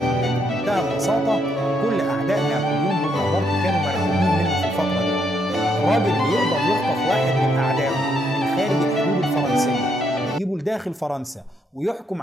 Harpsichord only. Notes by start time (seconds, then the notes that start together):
Already playing: B2 B3 D4 G4
0.72 A3 E4 G4
0.76 C#3
1.57 C#3
2.33 A3 D4 F#4
2.38 D3
3.13 B3 D4 G4
3.17 G2
3.93 F#2 A3 D4 A4
4.75 F#2
5.50 C4 D4 A4
5.54 A2
6.29 B3 D4 G4
6.33 B2
7.08 A3 E4 A4
7.13 C3
7.87 A#3 E4 G4
7.91 C#3
8.65 A3 D4 F#4
8.70 D3
9.45 B3 D4 G4
9.49 B2
10.25 A3 D4 F#4
10.30 D3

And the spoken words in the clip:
لأنه بمنتهى البساطة كل أعداء نابليون بونابرت كانوا مرعوبين منه في الفترة دي. الراجل اللي يقدر يخطف واحد من أعدائه من خارج الحدود الفرنسية ويجيبه لداخل فرنسا ويحكم